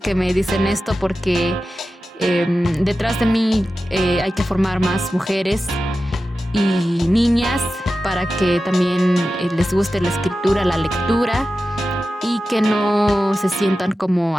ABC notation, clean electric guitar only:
X:1
M:4/4
L:1/8
Q:"Swing 16ths" 1/4=69
K:Fm
V:1 name="Clean electric guitar"
z [CFAc] z [CFAc] z [DFBd] z [DFBd] | z [CFAc] z [CFAc] z [DFBd] z [DFBd] | z [CFAc] z [CFAc] z [DFBd] z [DFBd] | z [CFAc] z [CFAc] z [DFBd] z [DFBd] |]